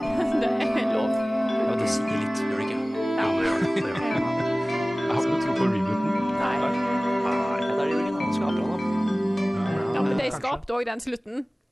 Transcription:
Already playing: guzheng A5, ambient pad C6
0.01 upright bass A1, clarinet A3, cello B3, marimba C4, ambient pad A4 G5
0.32 marimba G4
0.60 cello B3, marimba C4, guzheng D5
0.88 cello C4, marimba A4
1.20 marimba C4
1.47 cello B3, marimba G4
1.78 cello C4, marimba D4
2.06 upright bass A1, marimba C4, cello D4, ambient pad A5
2.37 marimba G4
2.65 marimba C4, cello C4
2.95 cello E4, marimba A4
3.23 marimba C4, guzheng G5
3.45 guzheng C6
3.52 marimba G4
3.64 guzheng D6
3.82 marimba D4, cello D4
4.11 upright bass E1, clarinet G3, marimba B3, cello E4, ambient pad G4 E5 D6
4.39 marimba G4
4.68 marimba B3, cello F4, guzheng D5
4.96 cello E4, marimba G4
5.27 marimba B3
5.56 cello G3, marimba G4, guzheng B4
5.86 cello A3, marimba D4
6.14 upright bass E1, cello B3, marimba B3
6.45 marimba G4
6.74 marimba B3, guzheng B4
7.03 marimba G4
7.31 marimba B3, guzheng E5
7.62 marimba G4
7.90 cello B3, marimba D4
8.19 upright bass G1, clarinet F3, cello A3, marimba B3, ambient pad F5 B5
8.49 marimba F4
8.77 cello A3, marimba B3
9.07 cello G3, marimba G4
9.37 marimba B3, guzheng D5
9.65 cello E3, marimba G4
9.95 cello G3, marimba D4

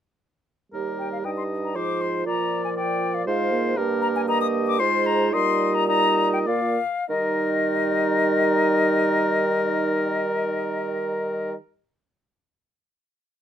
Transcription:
0.72 bassoon D#2, french horn G3, clarinet G4, oboe A#4
0.99 flute G5
1.12 flute F5
1.24 bassoon G2, clarinet D#4, oboe D#5, flute G5
1.37 flute C6
1.64 flute A#5
1.75 bassoon G#2, french horn F3, clarinet F4, oboe C5, flute D6
2.01 flute C6
2.26 bassoon A#2, french horn F3, clarinet F4, oboe D5, flute A#5
2.64 flute G#5
2.77 oboe D5, flute G5
3.14 flute F5
3.27 bassoon G#2, french horn G#3, clarinet F4, oboe C5, flute F5
3.52 french horn A#3
3.77 bassoon G2, french horn A#3, clarinet G4, oboe A#4
4.02 flute A#5
4.16 flute G#5
4.28 clarinet G4, oboe D#5, flute A#5
4.41 flute D#6
4.67 flute D6
4.79 bassoon G#2, french horn G#3, clarinet F4, oboe C5, flute C6
5.06 flute A#5
5.33 bassoon A#2, french horn G3, clarinet D#4, oboe D#5, flute C6
5.74 flute A#5
5.88 clarinet D#4, oboe D#5, flute A#5
6.33 flute G5
6.47 bassoon A#2, french horn A#3, clarinet F4, oboe D5, flute F5
7.10 bassoon D#3, french horn G3, clarinet D#4, oboe A#4, flute D#5

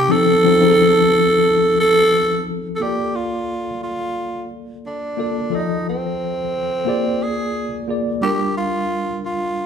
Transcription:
Already playing: tenor saxophone G4
0.09 tine electric piano F3 C4 D#4 A4, tenor saxophone A4
0.44 tine electric piano F3 C4 D#4 F4
0.60 tine electric piano F3 C4 D#4 G#4
0.70 tine electric piano A4
1.80 tenor saxophone A4
2.76 tenor saxophone A4
2.80 tine electric piano A#3 F4 A4 D5, tenor saxophone G4
3.15 tenor saxophone F4
3.83 tenor saxophone F4
4.86 tenor saxophone D4
5.17 tine electric piano A#3 F4 A4 D5
5.50 tine electric piano F3 F4 A4 D5
5.55 tenor saxophone D#4
5.60 tine electric piano D#5
5.89 tenor saxophone C4
6.85 tine electric piano A#3 F4 G#4 D5
7.23 tenor saxophone G#4
7.87 tine electric piano A#3 F4 G#4 D5
8.21 tine electric piano G3 D4 F4 A#4, tenor saxophone G4
8.57 tenor saxophone F4
9.25 tenor saxophone F4

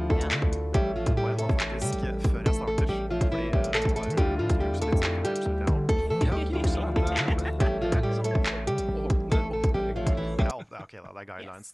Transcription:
Already playing: grand piano D3 D4 E4 F4 G4
0.09 808-style bass D2, grand piano D3 D4 E4 F4, nylon-string guitar A3 A4, kick
0.21 closed hi-hat
0.31 808-style bass D3, clap, closed hi-hat
0.42 808-style bass D2, kick
0.53 closed hi-hat
0.73 808-style bass A1, nylon-string guitar G3 G4, grand piano A3 A4 C#5 E5, kick, closed hi-hat
0.96 nylon-string guitar F3 F4
1.06 808-style bass A2, kick, closed hi-hat
1.17 nylon-string guitar G3 G4
1.37 grand piano A3 A4 C#5 E5, nylon-string guitar A3 A4, closed hi-hat
1.48 808-style bass A1, grand piano A3 A4 C#5 E5, kick
1.60 clap, closed hi-hat
1.82 808-style bass C#3, nylon-string guitar G3 G4, closed hi-hat
1.92 808-style bass A1, closed hi-hat
2.03 808-style bass A1
2.24 808-style bass A1, kick, closed hi-hat
2.46 808-style bass A1, nylon-string guitar A3 A4, kick, closed hi-hat
2.68 nylon-string guitar A3 A4
2.78 808-style bass A1, kick, closed hi-hat
2.89 808-style bass A1, nylon-string guitar G3 G4
3.09 nylon-string guitar F3 F4, grand piano A3 A4 C#5 E5
3.20 808-style bass A1, grand piano A3 A4 C#5 E5, kick, closed hi-hat
3.32 nylon-string guitar E3 E4
3.52 808-style bass A1, nylon-string guitar G3 G4, grand piano A3 A4 C#5 E5, kick
3.64 closed hi-hat
3.75 nylon-string guitar A3 A4, clap, closed hi-hat
3.82 808-style bass A1, kick, closed hi-hat
3.89 closed hi-hat
3.96 nylon-string guitar A3 A4, closed hi-hat
4.03 808-style bass E3, closed hi-hat
4.10 closed hi-hat
4.17 808-style bass D2, grand piano D3 D4 E4 F4, nylon-string guitar G3 G4, kick, closed hi-hat
4.39 808-style bass A2, nylon-string guitar F3 F4
4.49 808-style bass D2, kick, closed hi-hat
4.60 nylon-string guitar G3 G4
4.71 808-style bass F2
4.80 808-style bass D2, grand piano D3 D4 E4 F4, nylon-string guitar A3 A4, closed hi-hat
4.92 808-style bass F2, grand piano D3 D4 E4 G4, kick
5.03 clap, closed hi-hat
5.25 nylon-string guitar G3 G4, closed hi-hat
5.36 closed hi-hat
5.46 808-style bass D2
5.67 808-style bass D3, kick, closed hi-hat
5.89 808-style bass D2, nylon-string guitar A3 A4, kick, closed hi-hat
6.10 808-style bass F3, nylon-string guitar A3 A4
6.21 808-style bass A2, kick, closed hi-hat
6.32 808-style bass D2, nylon-string guitar G3 G4
6.52 grand piano D3 D4 E4 G4, nylon-string guitar F3 F4
6.63 808-style bass D2, grand piano D3 D4 E4 F4, kick, closed hi-hat
6.94 808-style bass D2, grand piano D3 D4 E4 F4, nylon-string guitar A3 A4, kick
7.07 closed hi-hat
7.17 808-style bass D3, clap, closed hi-hat
7.28 808-style bass D2, kick
7.39 closed hi-hat
7.59 808-style bass A1, nylon-string guitar G3 G4, grand piano A3 A4 C#5 E5, kick, closed hi-hat
7.82 nylon-string guitar F3 F4
7.92 808-style bass A2, kick, closed hi-hat
8.03 nylon-string guitar G3 G4
8.23 grand piano A3 A4 C#5 E5, nylon-string guitar A3 A4, closed hi-hat
8.34 808-style bass A1, grand piano A3 A4 C#5 E5, kick
8.46 clap, closed hi-hat
8.67 808-style bass C#3, nylon-string guitar G3 G4, closed hi-hat
8.78 808-style bass A1, closed hi-hat
8.89 808-style bass A1
9.10 808-style bass A1, kick, closed hi-hat
9.32 808-style bass A1, nylon-string guitar A3 A4, kick, closed hi-hat
9.53 nylon-string guitar A3 A4
9.64 808-style bass A1, kick, closed hi-hat
9.74 808-style bass A1, nylon-string guitar G3 G4
9.95 nylon-string guitar F3 F4, grand piano A3 A4 C#5 E5
10.06 808-style bass A1, grand piano A3 A4 C#5 E5, kick, closed hi-hat
10.17 nylon-string guitar E3 E4
10.38 808-style bass A1, nylon-string guitar G3 G4, grand piano A3 A4 C#5 E5, kick

